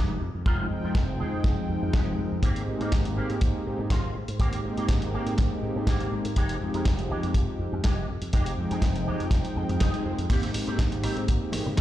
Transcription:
Already playing: F1 G#3 D#4 G4
0.22 F2
0.35 F2
0.45 F1 F3 G#3 C4 D#4 F4 G5, kick
0.71 F2
0.83 F2 G#3 D#4 F4
0.95 F1, kick, snare
1.08 muted clean electric guitar stroke
1.19 F2 G#3 D#4 G#4
1.33 F2
1.44 F1, kick, snare
1.57 muted clean electric guitar stroke
1.70 F2
1.82 F2, muted clean electric guitar stroke
1.93 F1 G#3 D#4 G4, kick, snare
2.18 F2 F3 G#3 C4 D#4 A#4
2.32 F2
2.42 G#1 G#3 A#3 C4 D#4 G4, kick, closed hi-hat
2.56 closed hi-hat
2.68 G#2
2.80 G#2 A#3 C4 D#4, closed hi-hat
2.92 G#1, kick, snare, closed hi-hat
3.05 muted clean electric guitar stroke, closed hi-hat
3.16 G#2 A#3 C4 G4
3.30 G#2, closed hi-hat
3.41 G#1, kick, closed hi-hat
3.54 muted clean electric guitar stroke
3.66 G#2 G#3 A#3 C4 D#4 G4
3.78 G#2, muted clean electric guitar stroke
3.90 G#1 A#3 C4 F4, kick, snare, closed hi-hat
4.15 G#2
4.28 G#2, closed hi-hat
4.39 G#1 G#3 A#3 C4 D#4 G4, kick, closed hi-hat
4.53 closed hi-hat
4.64 G#2
4.77 G#2 A#3 C4 G4, closed hi-hat
4.88 G#1, kick, snare, closed hi-hat
5.02 muted clean electric guitar stroke, closed hi-hat
5.13 G#2 A#3 C4 G4
5.26 G#2, closed hi-hat
5.38 G#1, kick, snare, closed hi-hat
5.51 muted clean electric guitar stroke
5.63 G#2
5.76 G#2, muted clean electric guitar stroke
5.87 G#1 A#3 C4 G4, kick, snare, closed hi-hat
6.00 closed hi-hat
6.12 G#2 G#3 A#3 C4 D#4 A#4
6.25 G#2, closed hi-hat
6.36 F1 F3 G#3 C4 D#4 G4, kick, closed hi-hat
6.49 closed hi-hat
6.61 F2
6.74 F2 G#3 D#4 A#4, closed hi-hat
6.85 F1, kick, snare, closed hi-hat
6.99 muted clean electric guitar stroke, closed hi-hat
7.10 F2 G#3 D#4 G4
7.23 F2, closed hi-hat
7.34 F1, kick, closed hi-hat
7.48 muted clean electric guitar stroke
7.59 F2 F3 G#3 C4 D#4 G4
7.72 F2, muted clean electric guitar stroke
7.84 F1 G#3 D#4 G4, kick, snare, closed hi-hat
8.08 F2
8.22 F2, closed hi-hat
8.32 F1 F3 G#3 C4 D#4 G4 G5, kick, closed hi-hat
8.46 closed hi-hat
8.58 F2
8.71 F2 G#3 D#4 G#4, closed hi-hat
8.82 F1, kick, snare, closed hi-hat
8.95 muted clean electric guitar stroke, closed hi-hat
9.06 F2 G#3 D#4 G4
9.20 F2, closed hi-hat
9.31 F1, kick, snare, closed hi-hat, swell
9.44 muted clean electric guitar stroke, closed hi-hat
9.56 F2 G5
9.69 F2, muted clean electric guitar stroke, closed hi-hat
9.80 F1 G#3 D#4 G4 D#5, kick, snare, closed hi-hat
9.94 closed hi-hat
10.05 F2 F3 G#3 C4 D#4 A#4 C5
10.19 F2, closed hi-hat
10.29 G#1 G#3 A#3 C4 D#4 G4, kick, closed hi-hat, crash
10.43 closed hi-hat
10.54 G#2, open hi-hat
10.67 G#2 A#3 C4 G4, closed hi-hat
10.79 G#1, kick, snare, closed hi-hat
10.91 muted clean electric guitar stroke, closed hi-hat
11.03 G#2 A#3 C4 G4, cross-stick, open hi-hat
11.17 G#2, closed hi-hat
11.28 G#1, kick, closed hi-hat
11.41 muted clean electric guitar stroke
11.52 G#2 G#3 A#3 C4 D#4 G4, cross-stick, open hi-hat, low conga
11.65 G#2, muted clean electric guitar stroke, high conga
11.77 A#3 C4 A#4, snare, closed hi-hat

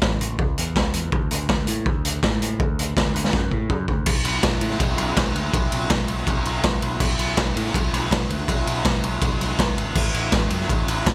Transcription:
0.02 A1, kick, snare
0.20 A1, closed hi-hat
0.39 C#2, kick
0.58 E2, closed hi-hat
0.76 C#2, kick, snare
0.93 E2, closed hi-hat
1.12 D2, kick
1.31 D2, closed hi-hat
1.49 D2, kick, snare
1.67 A2, closed hi-hat
1.86 D2, kick
2.05 closed hi-hat
2.23 A2, kick, snare
2.41 A2, closed hi-hat
2.60 D2, kick
2.79 closed hi-hat
2.97 D2, kick, snare
3.15 D2, closed hi-hat
3.24 snare
3.33 F#2, kick, snare
3.51 A2, kick
3.70 F#2, kick
3.88 D2, kick
4.06 B1, kick, crash
4.24 B1, ride
4.43 B1, kick, snare, ride
4.61 A2, ride
4.71 snare
4.80 B1, kick, ride
4.98 B1, ride
5.17 B1, kick, snare, ride
5.34 D2, ride
5.53 B1, kick, ride
5.72 B1, ride
5.90 B1, kick, snare, ride
6.08 B1, ride
6.27 B1, kick, ride
6.45 B1, ride
6.64 B1, kick, snare, ride
6.82 B1, ride
7.00 B1, kick, crash
7.19 B1, ride
7.37 B1, kick, snare, ride
7.56 A2, ride
7.66 snare
7.74 B1, kick, ride
7.93 B1, snare, ride
8.11 B1, kick, snare, ride
8.30 D2, ride
8.48 B1, kick, ride
8.67 B1, ride
8.85 B1, kick, snare, ride
9.04 B1, ride
9.22 B1, kick, ride
9.41 B1, snare, ride
9.59 B1, kick, snare, ride
9.77 G#1, ride
9.95 A1, kick, crash
10.14 A1, ride
10.32 A1, kick, snare, ride
10.50 F#2, ride
10.61 snare
10.69 A1, kick, ride
10.87 A1, ride
11.06 A1, kick, snare, ride

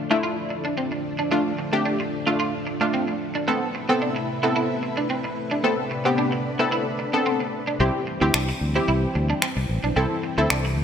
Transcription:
Already playing: D3 F3 A3 D4
0.10 A3 D4 E4 F4
0.23 F4
0.50 muted clean electric guitar stroke
0.65 D4
0.77 C4
0.92 muted clean electric guitar stroke
1.19 D4
1.31 A3 D4 F4
1.59 muted clean electric guitar stroke
1.73 A3 C4 D4 G4
1.86 D4
2.00 muted clean electric guitar stroke
2.26 A3 D4 F4
2.40 F4
2.67 muted clean electric guitar stroke
2.81 A3 D4 F4
2.94 C4
3.08 muted clean electric guitar stroke
3.35 D4
3.47 C3 A3 B3 C4 E4 A4 B4
3.75 muted clean electric guitar stroke
3.89 B3 C4 A4
4.02 D4
4.16 muted clean electric guitar stroke
4.43 B3 C4 E4 A4
4.56 E4
4.83 muted clean electric guitar stroke
4.97 D4
5.10 C4
5.24 muted clean electric guitar stroke
5.51 D4
5.64 A3 B3 C4 D4 A4
5.91 muted clean electric guitar stroke
6.05 B3 C4 G4
6.18 D4
6.32 muted clean electric guitar stroke
6.59 B3 C4 E4 A4
6.72 E4
6.99 muted clean electric guitar stroke
7.13 B3 C4 D4 A4
7.26 C4
7.40 muted clean electric guitar stroke
7.67 D4
7.80 C2 E3 G3 C4 E4 G4
8.07 muted clean electric guitar stroke
8.21 D2 C4 E4 G4
8.34 C2 D4, finger snap
8.49 muted clean electric guitar stroke
8.61 D2
8.75 C4 E4 G4
8.88 C2 E4
9.15 D2, muted clean electric guitar stroke
9.30 D4
9.42 C4, finger snap
9.57 C2, muted clean electric guitar stroke
9.69 A1
9.84 B1 D4
9.96 C2 C4 E4 A4
10.23 muted clean electric guitar stroke
10.38 D2 C4 E4 A4
10.50 C2 D4, finger snap
10.65 muted clean electric guitar stroke
10.77 D2

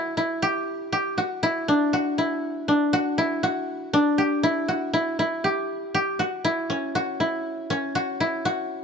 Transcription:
Already playing: E4 F#4 A4
0.17 E4
0.42 G4
0.93 G4
1.18 F#4
1.43 E4
1.68 D4
1.93 F#4
2.18 E4
2.68 D4
2.93 F#4
3.18 E4
3.43 F#4
3.93 D4
4.18 G4
4.43 E4
4.68 F#4
4.93 E4
5.19 E4
5.44 G4
5.95 G4
6.19 F#4
6.45 E4
6.70 C#4
6.95 F#4
7.20 E4
7.70 C#4
7.95 F#4
8.20 E4
8.45 F#4

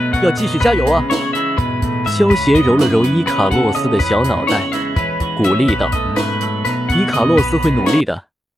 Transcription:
Already playing: B2 F#3 A3 D#4 F#4 B4
0.13 B2 F#4 F#5, kick, closed hi-hat
0.37 F#2 B2 D#4 D#5, closed hi-hat
0.61 B1 B2 B4, kick, closed hi-hat
0.86 G#3, closed hi-hat
0.98 C#3
1.10 E4 C#5, snare, closed hi-hat
1.22 F#4
1.33 E3 G#3 E5, closed hi-hat
1.58 G#2 B2 B4, kick, closed hi-hat
1.82 A2 B2, kick, closed hi-hat
2.06 G#2 B2 E5, closed hi-hat
2.30 C#2 C#3 B4, kick, closed hi-hat
2.55 B3 D#5, kick, closed hi-hat
2.68 F#2
2.78 F#4 B4, snare, closed hi-hat
3.03 E3 B3, closed hi-hat
3.27 C#3 C#4 B4, closed hi-hat
3.51 C#3 A4 F#5, kick, closed hi-hat
3.75 C#3 C#4 D#5, closed hi-hat
3.99 E2 B4, kick, closed hi-hat
4.24 G#3, closed hi-hat
4.36 C#3
4.47 E4 C#5, snare, closed hi-hat
4.61 F#4
4.72 E3 G#3 E5, snare, closed hi-hat
4.96 E3 C#4 B4, kick, closed hi-hat
5.20 E3 F#4, kick, closed hi-hat
5.44 B2 E3 C#4 E5, closed hi-hat
5.68 B1 B2 B4, kick, closed hi-hat
5.92 A3 D#5, kick, closed hi-hat
6.05 G#2
6.16 F#4 B4, snare, closed hi-hat
6.41 F#3 A3, closed hi-hat
6.65 B2 D#4 B4, snare, closed hi-hat
6.89 B2 F#4 F#5, kick, closed hi-hat
7.13 F#2 B2 D#4 D#5, closed hi-hat
7.37 B1 B2 B4, kick, closed hi-hat
7.62 G#3, closed hi-hat
7.75 C#3
7.86 F#4 C#5, snare, closed hi-hat

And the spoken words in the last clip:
要继续加油啊！萧协揉了揉伊卡洛斯的小脑袋，鼓励道：“伊卡洛斯会努力的，